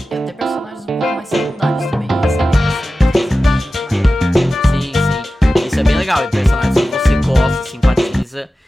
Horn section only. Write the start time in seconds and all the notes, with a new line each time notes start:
1.02 A3 F4 C5
1.32 A3 F4 C5
1.80 A3 F4 C5
2.23 A3 F4 C5
2.54 A#3 A#4
3.01 C4 C5
3.45 D4 D5
3.74 A#3 A#4
4.04 A#3 A#4
4.51 D4 D5
4.94 A#3 A#4
5.43 C4 C5
5.86 D4 D5
6.16 A#3 A#4
6.46 A#3 A#4
6.93 D4 D5
7.36 A#3 A#4
7.83 C4 C5